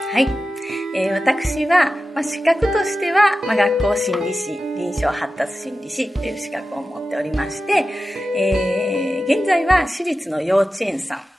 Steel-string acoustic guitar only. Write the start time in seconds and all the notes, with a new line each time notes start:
Already playing: C#4 G4 A4
0.27 E3 E4
0.69 E4
1.06 G4
1.45 E2 D4
1.83 G#3
2.23 D4
2.62 E3 G4
3.43 B4
3.79 E2 B4
4.21 G#4
4.59 D4
4.96 E3
5.36 G#3
6.15 E2 D4
6.56 G#3
6.95 D4
7.33 E3 G4
7.73 G#3
8.15 B4
8.51 E2 B4
8.94 B4
9.31 D4
9.70 E3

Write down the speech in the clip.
はい、えー私は、まあ、資格としては、まあ、学校心理士臨床発達心理士という資格を持っておりまして、えー現在は私立の幼稚園さん